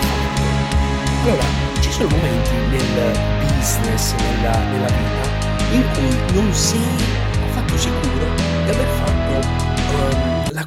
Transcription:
Already playing: C#3 E3 G#3 C#4 G#4 C#5 E5 B5
0.01 C#2 C#3 G#3 C#4, snare, ride
0.35 C#2 G#3 C#4, ride
0.70 C#2 C#3 G#3 C#4, kick, ride
1.05 C#2 G#3 C#4, ride
1.40 C#2 C#3 G#3 C#4, snare, ride
1.74 C#2 G#3 C#4, kick, ride
2.09 G#1 G#2 D#3 G#3 C4 D#4 G#4 C5 D#5 A#5, kick, closed hi-hat
2.44 G#1 G#3 C4 D#4, closed hi-hat
2.78 G#2 D#3 G#3 C4 D#4, snare, closed hi-hat
2.82 D#5
3.12 G#1 D#3 G#3 C4 D#4, closed hi-hat
3.17 G#2 G#3
3.49 G#1 G#2 D#3 G#3 C4 D#4 F5, kick, closed hi-hat
3.84 G#1 G#3 C4 D#4 G5, closed hi-hat
4.02 closed hi-hat
4.17 G#1 G#2 D#3 G#3 C4 D#4, snare, closed hi-hat
4.53 G#2 D#3 G#3 C4 D#4 F5, kick, closed hi-hat
4.88 G#1 G#2 D#3 G#3 C4 D#4 D#5, kick, closed hi-hat
5.07 snare
5.24 G#1 G#3 C4 D#4 D#5, closed hi-hat
5.42 closed hi-hat
5.58 G#1 G#2 D#3 G#3 C4 D#4, snare, closed hi-hat
5.93 G#1 G#2 D#3 G#3 C4 D#4 C5, closed hi-hat
6.11 closed hi-hat
6.28 G#1 G#2 D#3 G#3 C4 D#4 A#4, kick, closed hi-hat
6.62 F2 G#3 C4 D#4, closed hi-hat
6.97 G#1 G#2 D#3 G#3 C4 D#4, snare, closed hi-hat
7.33 G#1 D#3 G#3 C4 D#4, kick, closed hi-hat
7.67 E1 E2 B2 E3 G#3 B3 E4 G#4 B4 E5 B5, kick, closed hi-hat
7.88 snare
8.02 E1 G#3 B3 E4, closed hi-hat
8.36 E2 B2 E3 G#3 B3 E4 D5, snare, closed hi-hat
8.71 E1 E2 B2 E3 G#3 B3 E4, closed hi-hat
9.06 E1 E3 G#3 B3 E4 E5, kick, closed hi-hat
9.40 E1 G#3 B3 E4 F#5, closed hi-hat
9.60 closed hi-hat
9.75 E1 E2 B2 E3 G#3 B3 E4, snare, closed hi-hat
9.79 E3
10.10 E2 B2 E3 G#3 B3 E4 E5, kick, closed hi-hat
10.44 D2 D3 F#3 A3 A4 F#5, kick, closed hi-hat

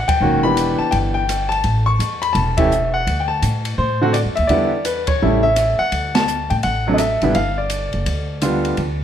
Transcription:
0.08 G5, muted upright bass stroke, kick, ride
0.20 E1 D#3 A#3 C#4 F#4
0.43 E3 B3 D4 G4 B5
0.57 hi-hat pedal, ride
0.79 A5, muted upright bass stroke
0.91 G1 G5, kick, ride
1.14 G5
1.29 cross-stick, hi-hat pedal, ride
1.49 A5, ride
1.64 A1, kick, ride
1.86 C#6
1.99 E2, hi-hat pedal, ride
2.22 B5, ride
2.33 E1 A5, kick, ride
2.57 E3 A3 C#4 G4 E5, kick, ride
2.72 hi-hat pedal
2.94 F#5
3.07 D2, kick, ride
3.20 G5
3.28 A5
3.42 A2, hi-hat pedal, ride
3.65 ride
3.78 A2 C5, kick
4.01 D3 A3 C4 F#4
4.13 D5, cross-stick, hi-hat pedal, ride
4.25 F#2
4.36 D#2 E5, ride
4.47 E2 D3 G3 B3 E4 D5, kick, ride
4.85 B4, hi-hat pedal, ride
5.07 C#5, kick, ride
5.22 A1 C#3 G3 A3 E4
5.43 E5
5.56 cross-stick, hi-hat pedal, ride
5.79 F#5, muted upright bass stroke
5.92 D2, kick, ride
6.15 A5, snare, ride
6.28 hi-hat pedal
6.50 A2 G5, ride
6.63 A1 F#5, kick, ride
6.87 C3 F#3 A3 D4
6.94 D#5
6.98 E5, cross-stick, hi-hat pedal, ride
7.22 A1 D3 G3 B3 E4, ride
7.35 G1 F5, kick, ride
7.58 D5
7.70 hi-hat pedal, ride
7.93 F#1, ride
8.06 D2, kick, ride
8.42 D3 G3 B3 F4, cross-stick, hi-hat pedal, ride
8.65 ride
8.77 D2, kick, ride

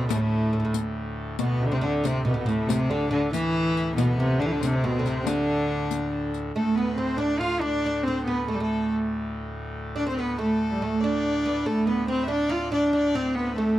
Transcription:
Already playing: D2 A2 B2
0.08 A2 A3, riq
0.16 G3
0.21 A3
0.53 A2
0.60 A2
0.65 A2
0.74 riq
1.38 D2 A2 B2 B3, riq
1.62 C3
1.66 D3
1.71 C3 C4
1.81 D3 D4
2.04 C3 C4, riq
2.25 B2 B3
2.30 B2 C3
2.36 B2 B3
2.46 A2 A3, riq
2.67 C3 C4, riq
2.89 D3 D4
3.10 D3 D4
3.31 E3 E4, riq
3.77 riq
3.96 B2 B3, riq
4.18 C3
4.39 D3 D4
4.45 E3
4.51 D3
4.59 C3 C4, riq
4.66 D4
4.75 C4
4.84 B2
4.99 D3
5.05 C3, riq
5.26 D3 D4, riq
5.91 riq
6.34 riq
6.54 D2 A2 A3 A4
6.76 B3 B4
6.96 C4 C5
7.17 D4 D5
7.39 F4 F5
7.60 D4 D5
7.86 D4
8.03 C4 C5
8.08 C4
8.24 B3 B4
8.47 A3 A4
8.55 G3
8.60 A3 A4
9.96 D4 D5
10.07 C4 C5
10.17 B3 B4
10.21 B3
10.39 A3 A4
10.72 G3
10.82 A3
11.01 D4 D5
11.46 B3
11.66 D2 A2 A3 A4
11.87 B3 B4
12.08 C4 C5
12.23 E5
12.28 D4 D5
12.49 F4
12.72 D4 D5
12.93 D4 D5
13.15 C4
13.35 B3 B4
13.56 A3 A4

